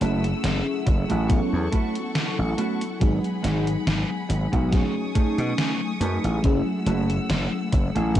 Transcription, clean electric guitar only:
0.01 0.24 A3 medium
0.01 0.24 C#4 medium
0.01 0.24 E4 medium
0.01 0.25 F#4 loud
0.86 muted clean electric guitar stroke medium
1.09 1.29 A3 medium
1.09 1.30 C#4 medium
1.09 1.30 E4 medium
1.09 1.30 F#4 medium
1.72 1.95 A3 medium
1.72 1.96 C#4 medium
1.72 1.96 E4 medium
1.72 1.96 F#4 loud
2.58 2.81 A3 medium
2.58 2.81 C#4 medium
2.58 2.81 E4 medium
2.58 2.82 F#4 loud
3.43 3.67 G#3 medium
3.43 3.67 B3 medium
3.43 3.67 D#4 medium
3.43 3.67 F#4 loud
4.29 muted clean electric guitar stroke medium
4.52 4.72 G#3 medium
4.52 4.72 B3 medium
4.52 4.73 D#4 medium
4.52 4.73 F#4 medium
5.15 5.38 A3 medium
5.15 5.38 C#4 medium
5.15 5.39 D#4 medium
5.15 5.39 G#4 loud
6.01 6.24 A3 medium
6.01 6.24 C#4 medium
6.01 6.24 D#4 medium
6.01 6.25 B4 loud
6.86 7.10 A3 medium
6.86 7.10 C#4 medium
6.86 7.10 E4 medium
6.86 7.10 F#4 loud
7.72 muted clean electric guitar stroke medium
7.95 8.15 A3 medium
7.95 8.16 C#4 medium
7.95 8.16 E4 medium
7.95 8.16 G#4 medium

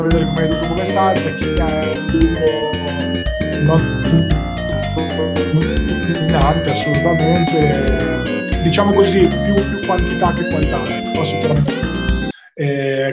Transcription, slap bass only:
0.11 0.48 C2 medium
0.51 0.75 A#1 medium
0.77 1.12 G2 medium
1.15 1.29 G2 medium
1.30 muted slap bass stroke soft
1.41 1.79 D#2 medium
1.82 1.93 G2 medium
1.94 muted slap bass stroke soft
2.08 2.19 C2 medium
2.21 2.45 F2 medium
2.46 2.60 A2 medium
2.61 muted slap bass stroke soft
2.73 3.10 F2 medium
3.14 3.25 F2 medium
3.26 muted slap bass stroke soft
3.41 3.75 D#2 medium
3.79 4.03 C2 medium
4.05 4.18 C2 medium
4.31 4.68 A#1 medium
4.72 4.96 G1 medium
4.98 5.33 F2 medium
5.35 5.49 F2 medium
5.50 muted slap bass stroke soft
5.62 5.99 D2 medium
6.02 6.14 F2 medium
6.15 muted slap bass stroke soft
6.29 6.40 D2 medium
6.41 6.65 E2 medium
6.67 6.81 G#2 medium
6.83 muted slap bass stroke soft
6.94 7.31 E2 medium
7.35 7.46 E2 medium
7.46 muted slap bass stroke soft
7.61 7.96 D2 medium
8.00 8.24 B1 medium
8.25 8.39 G#2 medium
8.52 8.89 F#2 medium
8.93 9.17 F2 medium
9.19 9.54 C#2 medium
9.57 9.70 C#2 medium
9.71 muted slap bass stroke soft
9.83 10.20 A#2 medium
10.25 10.35 C#2 medium
10.36 muted slap bass stroke soft
10.51 10.61 F#2 medium
10.63 10.86 G2 medium
10.89 11.02 A#2 medium
11.03 muted slap bass stroke soft
11.14 11.52 G2 medium
11.56 11.66 C#2 medium
11.68 muted slap bass stroke soft
11.82 12.17 A#1 medium

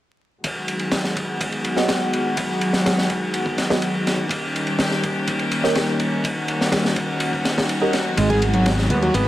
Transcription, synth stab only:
1.77 1.88 B3 medium
1.77 1.88 F#4 medium
1.77 1.88 G#4 medium
1.77 1.88 D#5 medium
3.70 3.81 B3 medium
3.70 3.81 F#4 medium
3.70 3.82 G#4 medium
3.70 3.81 D#5 medium
5.64 5.75 C#4 medium
5.64 5.75 G4 medium
5.64 5.75 A#4 medium
5.64 5.75 D#5 medium
7.82 7.93 C#4 medium
7.82 7.93 G4 medium
7.82 7.93 A#4 medium
7.82 7.93 D#5 medium

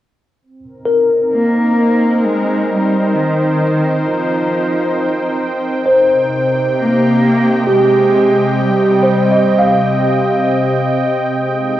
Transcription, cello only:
1.33 2.25 A#3 medium
2.24 2.73 G#3 medium
2.71 3.16 G3 medium
3.15 4.08 D#3 medium
4.06 5.42 F3 medium
6.80 7.66 A#3 medium
7.71 8.63 G#3 medium
8.61 10.42 G3 medium

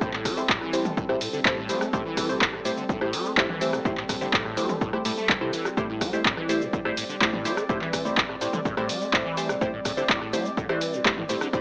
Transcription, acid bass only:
0.01 0.11 A2 loud
0.13 0.27 A2 loud
0.25 0.39 G3 medium
0.37 0.44 A3 medium
0.49 0.59 A2 loud
0.61 0.87 E3 loud
0.85 0.92 A2 medium
0.97 1.04 A2 medium
1.09 1.16 A2 medium
1.21 1.28 A2 medium
1.33 1.40 D3 medium
1.45 1.55 A2 loud
1.57 1.71 A2 loud
1.69 1.83 G3 medium
1.81 1.88 A3 medium
1.93 2.03 A2 loud
2.05 2.31 E3 loud
2.29 2.36 A2 medium
2.41 2.48 A2 medium
2.53 2.60 A2 medium
2.65 2.72 A2 medium
2.77 2.84 D3 medium
2.89 2.99 A2 loud
3.01 3.15 A2 loud
3.13 3.27 G3 medium
3.25 3.32 A3 medium
3.37 3.47 A2 loud
3.49 3.75 E3 loud
3.73 3.80 A2 medium
3.85 3.92 A2 medium
3.97 4.04 A2 medium
4.09 4.16 A2 medium
4.21 4.28 D3 medium
4.33 4.43 A2 loud
4.45 4.59 A2 loud
4.57 4.71 G3 medium
4.69 4.76 A3 medium
4.81 4.91 A2 loud
4.93 4.97 E3 loud
5.05 5.12 A2 loud
5.17 5.31 A3 medium
5.29 5.36 G2 loud
5.41 5.51 C3 loud
5.53 5.67 E3 medium
5.65 5.69 G3 medium
5.77 5.87 A2 loud
5.89 6.03 A2 loud
6.01 6.15 G3 medium
6.13 6.20 A3 medium
6.25 6.35 A2 loud
6.37 6.63 E3 loud
6.61 6.68 A2 medium
6.73 6.80 A2 medium
6.85 6.92 A2 medium
6.97 7.04 A2 medium
7.09 7.16 D3 medium
7.21 7.31 A2 loud
7.33 7.47 A2 loud
7.45 7.59 G3 medium
7.57 7.64 A3 medium
7.69 7.79 A2 loud
7.81 8.07 E3 loud
8.05 8.12 A2 medium
8.17 8.24 A2 medium
8.29 8.36 A2 medium
8.41 8.48 A2 medium
8.53 8.60 D3 medium
8.65 8.75 A2 loud
8.77 8.91 A2 loud
8.89 9.03 G3 medium
9.01 9.08 A3 medium
9.13 9.23 A2 loud
9.25 9.51 E3 loud
9.49 9.56 A2 medium
9.61 9.68 A2 medium
9.73 9.80 A2 medium
9.85 9.92 A2 medium
9.97 10.04 D3 medium
10.09 10.19 A2 loud
10.21 10.35 A2 loud
10.33 10.47 G3 medium
10.45 10.52 A3 medium
10.57 10.67 A2 loud
10.69 10.95 E3 loud
10.93 11.00 A2 medium
11.05 11.12 A2 medium
11.17 11.24 A2 medium
11.29 11.36 A2 medium
11.41 11.48 D3 medium
11.53 11.60 A2 loud

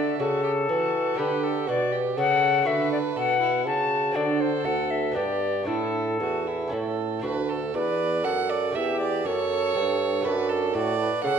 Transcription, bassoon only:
0.00 0.19 D3 medium
0.20 0.68 C#3 medium
0.69 1.18 E3 medium
1.19 1.69 D3 medium
1.68 2.17 B2 medium
2.17 2.68 C#3 medium
2.66 3.01 D3 medium
3.16 3.67 B2 medium
3.66 4.17 C#3 medium
4.16 4.67 D3 medium
4.66 5.17 D2 medium
5.16 5.67 G2 medium
5.68 6.19 A2 medium
6.20 6.71 E2 medium
6.72 7.23 A2 medium
7.24 7.71 D2 medium
7.74 8.26 E2 medium
8.24 8.75 F#2 medium
8.75 9.24 E2 medium
9.25 9.74 F#2 medium
9.76 10.25 G2 medium
10.26 10.74 F#2 medium
10.75 11.10 A2 medium
11.24 11.38 C#3 medium

